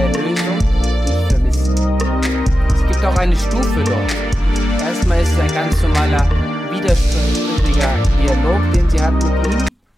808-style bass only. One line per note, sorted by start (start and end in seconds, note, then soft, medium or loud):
0.00 0.11 A#1 loud
0.60 1.08 A#1 loud
1.07 1.29 F2 loud
1.30 2.42 C2 loud
2.46 2.69 C2 loud
2.70 3.14 C2 loud
3.16 3.76 G1 loud
3.74 4.05 G2 loud
4.03 4.31 G1 loud
4.32 4.77 G1 loud
5.02 5.47 D#2 loud
5.72 6.17 D#2 loud
6.18 6.41 D#2 loud
6.88 7.33 A#1 loud
7.58 7.95 A#1 loud
7.93 8.04 A#2 loud
8.04 8.53 A#1 loud
8.51 8.73 F2 loud
8.74 9.69 C2 loud